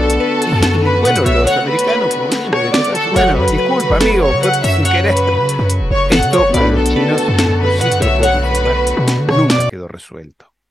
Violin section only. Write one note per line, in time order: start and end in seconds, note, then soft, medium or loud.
0.00 0.80 A4 medium
0.00 0.80 A5 medium
0.84 1.01 B4 medium
0.84 1.01 B5 medium
1.05 1.22 F#5 medium
1.05 1.22 F#6 medium
1.26 1.43 E5 medium
1.26 1.43 E6 medium
1.47 1.64 F#5 medium
1.47 1.64 F#6 medium
1.68 2.28 B4 medium
1.68 2.28 B5 medium
2.53 2.70 C#5 medium
2.53 2.70 C#6 medium
2.73 2.90 D5 medium
2.73 2.91 D6 medium
2.95 3.12 A4 medium
2.95 3.12 A5 medium
3.17 3.33 F#5 loud
3.17 3.34 F#6 medium
3.37 4.18 B4 medium
3.37 4.18 B5 medium
4.22 4.39 C#5 medium
4.22 4.39 C#6 medium
4.43 4.60 F#5 medium
4.43 4.60 F#6 medium
4.64 4.81 E5 medium
4.64 4.81 E6 medium
4.85 5.02 F#5 medium
4.85 5.03 F#6 medium
5.06 5.66 B4 medium
5.06 5.66 B5 medium
5.91 6.08 C#5 medium
5.91 6.08 C#6 medium
6.12 6.29 F#5 medium
6.12 6.29 F#6 medium
6.33 6.50 C#5 medium
6.33 6.51 C#6 medium
6.54 6.71 B4 loud
6.54 6.71 B5 medium
6.76 7.56 A4 medium
6.76 7.56 A5 medium
7.60 7.77 B4 medium
7.60 7.77 B5 medium
7.81 7.98 F#5 medium
7.81 7.98 F#6 medium
8.02 8.19 E5 medium
8.02 8.19 E6 medium
8.23 8.40 F#5 loud
8.23 8.40 F#6 medium
8.44 9.04 B4 medium
8.44 9.04 B5 medium
9.29 9.46 C#5 medium
9.29 9.46 C#6 medium
9.49 9.67 D5 medium
9.49 9.67 D6 medium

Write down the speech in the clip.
Y, bueno, los americanos, como siempre, le toca, bueno, disculpa, amigo, fue sin querer. Esto para los chinos, y esto sí te lo puedo confirmar, nunca quedó resuelto.